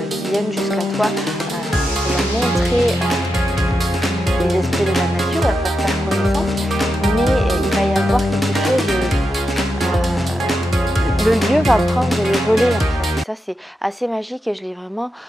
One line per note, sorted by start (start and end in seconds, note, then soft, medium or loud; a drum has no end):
0.00 0.94 C#3 medium
0.00 1.27 D#3 medium
0.00 0.34 G3 medium
0.00 riser medium
0.11 0.55 A#3 medium
0.11 0.55 D#4 medium
0.11 0.55 G4 medium
0.11 open hi-hat medium
0.11 tambourine medium
0.24 snare soft
0.24 tambourine soft
0.34 0.46 G3 medium
0.34 ride medium
0.34 tambourine soft
0.57 0.70 G3 medium
0.57 0.71 A#3 medium
0.57 0.71 D#4 medium
0.57 0.71 G4 loud
0.57 snare soft
0.57 ride medium
0.57 tambourine medium
0.70 0.93 G3 medium
0.70 tambourine soft
0.80 ride medium
0.80 tambourine soft
0.94 1.03 C#3 medium
0.94 snare soft
1.03 1.17 A#3 medium
1.03 1.17 D#4 medium
1.03 1.17 G4 loud
1.03 snare loud
1.03 ride medium
1.03 tambourine medium
1.17 snare loud
1.17 ride medium
1.17 tambourine soft
1.26 1.39 D#3 medium
1.26 snare loud
1.26 ride medium
1.26 tambourine soft
1.40 snare loud
1.40 ride medium
1.50 1.57 A#3 medium
1.50 ride medium
1.50 tambourine medium
1.63 snare soft
1.63 tambourine soft
1.72 2.39 C#2 loud
1.72 1.85 C#3 medium
1.72 1.93 C#4 medium
1.72 1.93 F4 medium
1.72 1.93 G#4 medium
1.72 kick loud
1.72 crash loud
1.72 ride medium
1.72 tambourine soft
1.72 downlifter medium
1.96 2.40 C#4 medium
1.96 2.40 F4 medium
1.96 2.40 G#4 medium
1.96 ride medium
1.96 tambourine medium
2.09 snare medium
2.09 tambourine soft
2.19 2.31 G3 medium
2.19 snare loud
2.19 clap loud
2.19 ride medium
2.19 tambourine soft
2.42 4.24 F2 loud
2.42 2.54 F3 medium
2.42 2.56 C#4 medium
2.42 2.56 F4 medium
2.42 2.56 G#4 loud
2.42 snare soft
2.42 ride medium
2.42 tambourine medium
2.55 2.77 F3 loud
2.55 kick loud
2.55 tambourine soft
2.65 ride medium
2.65 tambourine soft
2.78 2.87 C3 medium
2.78 snare soft
2.88 ride medium
2.88 tambourine medium
3.01 3.20 C#4 medium
3.01 3.20 F4 medium
3.01 3.20 G#4 medium
3.01 ride soft
3.01 tambourine soft
3.11 snare loud
3.11 clap loud
3.11 ride medium
3.11 tambourine soft
3.25 ride soft
3.34 3.56 F3 medium
3.34 3.55 C#4 loud
3.34 3.55 F4 medium
3.34 3.55 G#4 loud
3.34 kick loud
3.34 ride medium
3.34 tambourine medium
3.48 tambourine soft
3.57 3.69 C#3 medium
3.57 3.77 C#4 medium
3.57 3.77 F4 medium
3.57 3.77 G#4 medium
3.57 kick loud
3.57 ride medium
3.57 tambourine soft
3.71 kick loud
3.80 4.24 C#4 medium
3.80 4.24 F4 medium
3.80 4.24 G#4 medium
3.80 open hi-hat medium
3.80 tambourine medium
3.94 snare soft
3.94 tambourine soft
4.03 4.15 G3 medium
4.03 snare loud
4.03 clap loud
4.03 ride medium
4.03 tambourine soft
4.26 5.44 F2 loud
4.26 4.39 F3 medium
4.26 4.40 C#4 medium
4.26 4.40 F4 medium
4.26 4.41 G#4 loud
4.26 kick loud
4.26 ride medium
4.26 tambourine medium
4.40 4.62 F3 loud
4.40 tambourine soft
4.50 ride medium
4.50 tambourine soft
4.63 4.72 C3 medium
4.63 snare soft
4.73 snare loud
4.73 ride medium
4.73 tambourine medium
4.86 5.05 C#4 medium
4.86 5.05 F4 medium
4.86 5.05 G#4 medium
4.86 tambourine soft
4.96 snare loud
4.96 clap loud
4.96 ride medium
4.96 tambourine soft
5.19 5.41 F3 medium
5.19 5.40 C#4 medium
5.19 5.40 F4 medium
5.19 5.40 G#4 loud
5.19 snare medium
5.19 ride medium
5.19 tambourine medium
5.32 snare soft
5.32 tambourine soft
5.42 6.08 D#2 loud
5.42 5.54 D#3 medium
5.42 5.62 A#3 medium
5.42 5.62 D#4 medium
5.42 5.62 G4 medium
5.42 kick loud
5.42 ride medium
5.42 tambourine soft
5.65 6.09 A#3 medium
5.65 6.09 D#4 medium
5.65 6.09 G4 medium
5.65 ride medium
5.65 tambourine medium
5.79 snare soft
5.79 tambourine soft
5.88 6.00 G3 medium
5.88 snare loud
5.88 clap loud
5.88 ride medium
5.88 tambourine soft
6.11 6.30 G2 loud
6.11 6.23 G3 medium
6.11 6.25 A#3 medium
6.11 6.25 D#4 medium
6.11 6.25 G4 loud
6.11 snare soft
6.11 ride medium
6.11 tambourine medium
6.24 6.46 G3 loud
6.24 kick loud
6.24 tambourine soft
6.34 6.53 D#2 medium
6.34 ride medium
6.34 tambourine soft
6.47 6.57 C#3 medium
6.47 snare soft
6.57 7.93 D#2 medium
6.57 ride medium
6.57 tambourine medium
6.71 6.90 A#3 medium
6.71 6.90 D#4 medium
6.71 6.90 G4 medium
6.71 ride soft
6.71 tambourine soft
6.81 snare loud
6.81 clap loud
6.81 ride medium
6.81 tambourine soft
6.94 ride soft
7.03 7.26 G3 medium
7.03 7.24 A#3 medium
7.03 7.24 D#4 medium
7.03 7.24 G4 loud
7.03 kick loud
7.03 ride medium
7.03 tambourine medium
7.17 tambourine soft
7.27 7.39 D#3 medium
7.27 7.47 A#3 medium
7.27 7.47 D#4 medium
7.27 7.47 G4 medium
7.27 kick loud
7.27 ride medium
7.27 tambourine soft
7.40 kick loud
7.49 7.94 A#3 medium
7.49 7.93 D#4 medium
7.49 7.94 G4 medium
7.49 open hi-hat medium
7.49 tambourine medium
7.63 snare soft
7.63 tambourine soft
7.73 7.85 G3 medium
7.73 snare loud
7.73 clap loud
7.73 ride medium
7.73 tambourine soft
7.96 8.39 G2 loud
7.96 8.08 G3 medium
7.96 8.10 A#3 medium
7.96 8.10 D#4 medium
7.96 8.10 G4 loud
7.96 ride medium
7.96 tambourine medium
8.09 8.31 G3 loud
8.09 kick loud
8.09 tambourine soft
8.19 ride medium
8.19 tambourine soft
8.32 8.42 C#3 medium
8.32 snare medium
8.42 8.85 G2 medium
8.42 snare loud
8.42 ride medium
8.42 tambourine medium
8.55 8.74 A#3 medium
8.55 8.74 D#4 medium
8.55 8.74 G4 medium
8.55 snare loud
8.55 ride medium
8.55 tambourine soft
8.65 8.77 D#3 medium
8.65 snare loud
8.65 clap loud
8.65 ride medium
8.65 tambourine soft
8.78 snare loud
8.78 ride medium
8.88 9.07 A#1 medium
8.88 9.09 A#3 loud
8.88 8.95 A#3 medium
8.88 9.09 D#4 medium
8.88 9.09 G4 loud
8.88 snare medium
8.88 ride medium
8.88 tambourine medium
9.02 snare soft
9.02 tambourine soft
9.11 9.77 C#2 loud
9.11 9.23 C#3 medium
9.11 9.31 C#4 medium
9.11 9.31 F4 medium
9.11 9.31 G#4 medium
9.11 kick loud
9.11 ride medium
9.11 tambourine soft
9.34 9.78 C#4 medium
9.34 9.78 F4 medium
9.34 9.78 G#4 medium
9.34 ride medium
9.34 tambourine medium
9.48 snare soft
9.48 tambourine soft
9.57 9.69 G3 medium
9.57 snare loud
9.57 clap loud
9.57 ride medium
9.57 tambourine soft
9.80 11.62 F2 loud
9.80 9.93 F3 medium
9.80 9.94 C#4 medium
9.80 9.94 F4 medium
9.80 9.94 G#4 loud
9.80 snare soft
9.80 ride medium
9.80 tambourine medium
9.94 10.16 F3 loud
9.94 kick loud
9.94 tambourine soft
10.04 ride medium
10.04 tambourine soft
10.17 10.26 C3 medium
10.17 snare soft
10.27 ride medium
10.27 tambourine medium
10.40 10.59 C#4 medium
10.40 10.59 F4 medium
10.40 10.59 G#4 medium
10.40 ride soft
10.40 tambourine soft
10.49 snare loud
10.49 clap loud
10.49 ride medium
10.49 tambourine soft
10.63 ride soft
10.73 10.95 F3 medium
10.73 10.94 C#4 medium
10.73 10.94 F4 medium
10.73 10.94 G#4 loud
10.73 kick medium
10.73 ride medium
10.73 tambourine medium
10.87 tambourine soft
10.95 11.08 C#3 medium
10.95 11.16 C#4 medium
10.95 11.16 F4 medium
10.95 11.16 G#4 medium
10.95 kick loud
10.95 ride medium
10.95 tambourine soft
11.09 kick loud
11.19 11.63 C#4 medium
11.19 11.63 F4 medium
11.19 11.63 G#4 medium
11.19 open hi-hat medium
11.19 tambourine medium
11.32 snare soft
11.32 tambourine soft
11.42 11.54 G3 medium
11.42 snare loud
11.42 clap loud
11.42 ride medium
11.42 tambourine soft
11.65 12.77 F2 loud
11.65 11.77 F3 medium
11.65 11.79 C#4 medium
11.65 11.79 F4 medium
11.65 11.79 G#4 loud
11.65 kick loud
11.65 ride medium
11.65 tambourine medium
11.79 12.00 F3 loud
11.79 tambourine soft
11.88 ride medium
11.88 tambourine soft
12.02 12.11 C3 medium
12.02 snare soft
12.11 snare loud
12.11 ride medium
12.11 tambourine medium
12.24 12.43 C#4 medium
12.24 12.43 F4 medium
12.24 12.43 G#4 medium
12.24 tambourine soft
12.34 snare loud
12.34 clap loud
12.34 ride medium
12.34 tambourine soft
12.57 12.80 F3 medium
12.57 12.78 C#4 medium
12.57 12.78 F4 medium
12.57 12.78 G#4 loud
12.57 snare medium
12.57 ride medium
12.57 tambourine medium
12.71 snare soft
12.71 tambourine soft
12.80 13.24 D#2 loud
12.80 12.92 D#3 medium
12.80 13.00 A#3 medium
12.80 13.00 D#4 medium
12.80 13.00 G4 medium
12.80 kick loud
12.80 ride medium
12.80 tambourine soft
13.03 13.24 A#3 medium
13.03 13.24 D#4 medium
13.03 13.24 G4 medium
13.03 ride medium
13.03 tambourine medium
13.17 snare medium
13.17 tambourine soft